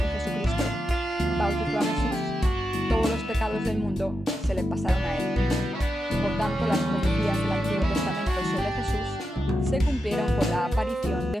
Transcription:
Already playing: D2 D4
0.00 B3
0.25 D3 F3 A3 B3 F4, closed hi-hat
0.44 A1 D4 F4, kick
0.58 snare, closed hi-hat
0.89 F4, kick, closed hi-hat
0.93 D4
1.19 D2 D3 F3 A3 B3 F4, closed hi-hat
1.36 D2
1.50 closed hi-hat
1.67 D3
1.80 D3 F3 A3 B3 F4 A4, snare, closed hi-hat
1.84 F4
1.98 D3 F3 A3 B3 C#4, kick, snare
2.12 D3 F3 A3 B3 D4 E4 G4, closed hi-hat
2.28 muted fretless electric bass stroke
2.42 G1 D4 F#4, kick, closed hi-hat
2.73 D3 G3 A3 B3 E4, closed hi-hat
2.90 D2, kick
3.03 B3 E4, snare, closed hi-hat
3.34 kick, closed hi-hat
3.52 D3 G3 A3 B3 E4
3.65 G1, closed hi-hat
3.82 G1
3.96 G1, closed hi-hat
4.26 snare, closed hi-hat
4.44 G1, kick, snare
4.57 D3 G3 A3 B3 E4, closed hi-hat
4.88 E1 B3 D4, kick, closed hi-hat
5.18 D3 G3 B3 E4 F#4, closed hi-hat
5.36 B1 G3 B3, kick
5.50 snare, closed hi-hat
5.74 C#4 E4
5.80 B3 D4, kick, closed hi-hat
6.10 E1 D3 F#3 G3 B3 E4, closed hi-hat
6.29 E1
6.41 G3 C#4, closed hi-hat
6.59 E2
6.71 D3 F#3 G3 B3 E4, snare, closed hi-hat
6.88 D3 F#3 G3 B3 C#4
7.02 A1 D3 E3 G3 A3 D4 E4, kick, closed hi-hat
7.22 snare
7.34 closed hi-hat
7.63 D3 E3 G3 A3 E4, closed hi-hat
7.82 E2 C#4 E4, kick
7.95 snare, closed hi-hat
8.14 snare
8.26 D4 F#4, kick, open hi-hat
8.41 D3 E3 G3 A3 E4
8.57 G1 G4, closed hi-hat
8.61 D4
8.75 G1
8.88 G1, kick, closed hi-hat
9.20 snare
9.36 C#2, high tom
9.47 C#3 G3 A3 B3 F#4, mid tom
9.66 floor tom
9.80 D2, kick, crash
10.10 D3 F3 A3 B3 F4, snare, closed hi-hat
10.28 A1, kick, closed hi-hat
10.41 snare, closed hi-hat
10.71 C4, kick, closed hi-hat
10.89 closed hi-hat
11.03 D2 D3 F3 A3 B3 F4, closed hi-hat
11.20 D2, closed hi-hat

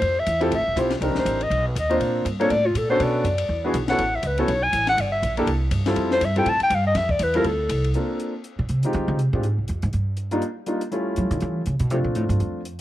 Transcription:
Already playing: C5
0.02 F2, kick, ride
0.20 E5
0.26 E2, kick, hi-hat pedal, ride
0.40 C4 E4 F4 G4 A4 C5, ride
0.51 A1 E5, kick, ride
0.60 F1
0.67 E1
0.76 B1 C4 E4 F4 G4 C5, kick, hi-hat pedal, ride
0.90 snare, ride
1.01 C2 C4 D4 D#4 G4 A#4, kick, ride
1.10 A#1
1.15 G1 C5, snare
1.25 A1, kick, hi-hat pedal, ride
1.41 D#5, ride
1.50 B1, kick, ride
1.68 B4
1.75 D#2 D#5, kick, hi-hat pedal, ride
1.90 A#3 C4 D4 F4 C5, ride
2.00 A#2, kick, ride
2.25 G2, kick, hi-hat pedal, ride
2.40 A#3 C4 D4 F4 A4 C#5, ride
2.50 A2 D5, kick, ride
2.66 F4
2.75 A#2 A4, kick, hi-hat pedal, ride
2.90 B3 C#4 D4 F#4 A4 C5
3.00 B2 D5, kick, ride
3.24 F#2, kick, hi-hat pedal, ride
3.38 ride
3.49 E2, kick
3.64 B3 D4 E4 F#4 G#4
3.74 B1, kick, hi-hat pedal, ride
3.88 B3 C#4 E4 F#4 A4 F#5, snare, ride
3.98 A1, kick, ride
4.15 E5
4.23 C#2, kick, hi-hat pedal, ride
4.27 B4
4.38 B3 C#4 E4 F#4 A4 C#5, ride
4.48 B1, kick, ride
4.63 G#5
4.73 A1, kick, hi-hat pedal, ride
4.87 F#5, snare, ride
4.97 G1 D5, kick, ride
5.12 E5
5.23 A#1, kick, hi-hat pedal, ride
5.37 A#3 D4 E4 G4 A4, ride
5.47 C2, kick, ride
5.71 G2, kick, hi-hat pedal, ride
5.86 G3 C4 E4 F4 A4, snare, ride
5.96 F2, kick, ride
6.11 C5, snare
6.21 G2, kick, hi-hat pedal, ride
6.25 E5
6.36 G3 C4 E4 F4 A4 G5, ride
6.45 A2 A5, kick, ride
6.60 G5, muted upright bass stroke, ride
6.70 G2, kick, hi-hat pedal, ride
6.75 F5
6.87 D#5
6.95 F2 E5, kick, snare, ride
7.09 D5, kick
7.19 E2, kick, hi-hat pedal, ride
7.23 B4
7.34 G3 C4 E4 F4 A4 A#4, ride
7.44 D2 A4, kick, ride
7.69 C2, kick, hi-hat pedal, ride
7.84 ride
7.94 A#3 C4 D4 F4 A4, closed hi-hat
8.20 closed hi-hat
8.44 closed hi-hat
8.59 A#2
8.69 C3, closed hi-hat
8.83 D3 G#3 C4 D#4 F4 G4, closed hi-hat
8.93 D#3, closed hi-hat
9.08 D3
9.19 C3, closed hi-hat
9.33 A#2 G#3 C4 D4 F4 G4
9.43 G#2, closed hi-hat
9.58 C2
9.68 F2, closed hi-hat
9.82 G#2, closed hi-hat
9.93 G2, closed hi-hat
10.17 closed hi-hat
10.31 G3 A#3 D4 D#4 F4, closed hi-hat
10.42 closed hi-hat
10.66 G3 A#3 D4 D#4 F4, closed hi-hat
10.81 closed hi-hat
10.91 G3 A3 C#4 E4 F4, closed hi-hat
11.16 F#3, closed hi-hat
11.31 D#3, closed hi-hat
11.40 E3, closed hi-hat
11.66 C#3, closed hi-hat
11.79 B2, closed hi-hat
11.90 C3 F3 A3 C4 D4 F4, closed hi-hat
12.04 A#2
12.15 A2, closed hi-hat
12.29 G2, closed hi-hat
12.40 F2, closed hi-hat
12.65 closed hi-hat

